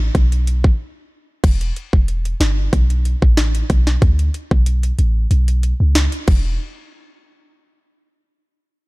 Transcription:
0.00 0.10 A1 loud
0.15 0.70 B1 loud
0.15 kick loud
0.15 closed hi-hat medium
0.32 closed hi-hat medium
0.47 closed hi-hat medium
0.64 kick loud
1.44 1.71 E1 loud
1.44 kick loud
1.44 closed hi-hat medium
1.44 crash loud
1.61 closed hi-hat medium
1.76 closed hi-hat medium
1.93 2.34 E1 medium
1.93 kick medium
2.08 closed hi-hat medium
2.25 closed hi-hat medium
2.40 2.68 G1 loud
2.40 snare loud
2.40 closed hi-hat medium
2.73 3.15 B1 loud
2.73 kick loud
2.73 closed hi-hat medium
2.90 closed hi-hat medium
3.05 closed hi-hat medium
3.22 3.63 A1 medium
3.22 kick medium
3.37 snare loud
3.37 closed hi-hat medium
3.55 closed hi-hat medium
3.70 3.97 B1 loud
3.70 kick loud
3.70 closed hi-hat medium
3.87 snare medium
4.02 4.30 D2 loud
4.02 kick loud
4.02 closed hi-hat medium
4.19 closed hi-hat medium
4.34 closed hi-hat medium
4.51 4.92 B1 loud
4.51 kick loud
4.66 closed hi-hat medium
4.83 closed hi-hat medium
4.99 5.26 A1 medium
4.99 closed hi-hat medium
5.31 5.73 B1 loud
5.31 closed hi-hat medium
5.48 closed hi-hat medium
5.63 closed hi-hat medium
5.80 6.08 C#2 medium
5.95 snare loud
5.95 closed hi-hat medium
6.12 closed hi-hat medium
6.28 6.58 E1 loud
6.28 kick loud
6.28 crash medium

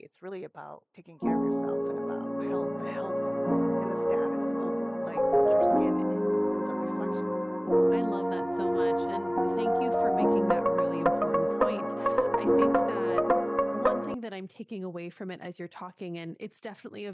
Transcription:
1.22 5.69 A#2 medium
1.22 3.44 F3 medium
1.22 5.69 G#3 medium
1.22 3.44 A#3 medium
1.22 3.45 C#4 medium
1.22 5.69 C#5 medium
1.27 3.46 G#4 medium
3.46 5.68 F3 medium
3.46 5.69 A#3 medium
3.46 5.70 C#4 medium
3.51 5.15 A#4 medium
5.17 5.32 C5 medium
5.17 5.32 G#5 medium
5.33 5.45 G#4 medium
5.33 5.45 F5 medium
5.45 5.60 D#5 medium
5.61 5.88 F4 soft
5.61 5.87 C#5 medium
5.71 7.67 G#2 medium
5.71 7.64 F#3 medium
5.71 7.67 F#3 medium
5.71 7.65 C4 medium
5.71 7.66 D#4 medium
5.71 7.67 C5 medium
5.76 7.67 G#4 medium
7.67 10.19 F#2 medium
7.67 9.33 F#3 medium
7.67 9.34 C#4 medium
7.67 10.19 F4 medium
7.67 9.35 F4 medium
7.67 10.19 A#4 medium
7.72 9.36 A#4 medium
9.36 10.21 F#3 medium
9.36 10.20 C#4 soft
9.36 10.21 F4 soft
9.36 10.22 A#4 medium
9.36 9.64 F#5 medium
9.66 9.92 F5 medium
9.94 10.20 D#5 medium
10.19 14.14 A#2 medium
10.19 12.41 G#3 medium
10.19 14.14 G#3 medium
10.19 12.42 C#4 medium
10.19 12.42 F4 medium
10.19 14.14 C#5 medium
10.19 shaker medium
10.24 12.43 A#4 medium
10.37 shaker medium
10.49 10.61 F5 medium
10.49 cross-stick medium
10.49 shaker medium
10.65 10.75 C#5 medium
10.65 shaker medium
10.78 10.89 C#5 medium
10.78 shaker medium
10.93 shaker medium
11.06 11.17 F5 medium
11.06 cross-stick medium
11.06 shaker medium
11.21 11.31 D#5 medium
11.21 shaker medium
11.34 11.45 C#5 medium
11.34 shaker medium
11.49 shaker soft
11.61 11.78 D#5 medium
11.61 cross-stick medium
11.61 shaker medium
11.77 11.87 C#5 medium
11.77 shaker medium
11.90 shaker medium
12.05 12.15 C#5 medium
12.05 shaker soft
12.18 cross-stick medium
12.18 shaker soft
12.33 12.43 A#4 medium
12.33 shaker medium
12.44 14.10 G#3 medium
12.44 14.10 C#4 medium
12.44 14.11 F4 medium
12.44 shaker medium
12.49 14.12 A#4 medium
12.62 12.71 C#5 medium
12.62 shaker medium
12.74 12.86 F5 medium
12.74 cross-stick medium
12.74 shaker medium
12.90 shaker medium
13.02 shaker medium
13.18 13.27 D#5 medium
13.18 shaker medium
13.30 13.42 F5 medium
13.30 cross-stick medium
13.30 shaker medium
13.46 shaker medium
13.58 13.70 C#5 medium
13.58 shaker medium
13.73 shaker soft
13.85 13.98 D#5 medium
13.85 cross-stick medium
13.85 shaker medium
14.01 shaker medium

